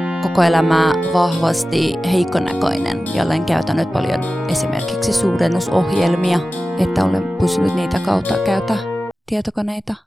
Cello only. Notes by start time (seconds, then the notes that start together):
Already playing: F3
1.32 A#2
2.19 F#2
3.06 G#2
3.93 C3
4.80 A#2
5.67 D#3
6.53 F3
7.39 F3
8.25 A#2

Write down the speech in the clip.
koko elämää vahvasti heikkonäköinen ja olen käytänyt paljon esimerkiksi suurennusohjelmia, että olen pystynyt niitä kautta käytä tietokoneita.